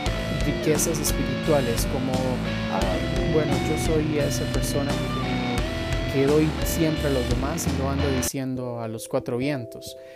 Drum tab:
HH |o---o---o---o---|o---o---o---o---|o---o---o-------|
SD |----o-------o---|----o-------o---|----o-------o---|
T2 |----------------|----------------|--------------o-|
FT |----------------|----------------|---------------o|
BD |o-o---o---o-----|o-o---o---o-----|o-o---o---o-----|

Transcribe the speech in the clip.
riquezas espirituales como ah bueno yo soy esa persona que que doy siempre a los demás y lo anda diciendo a los cuatro vientos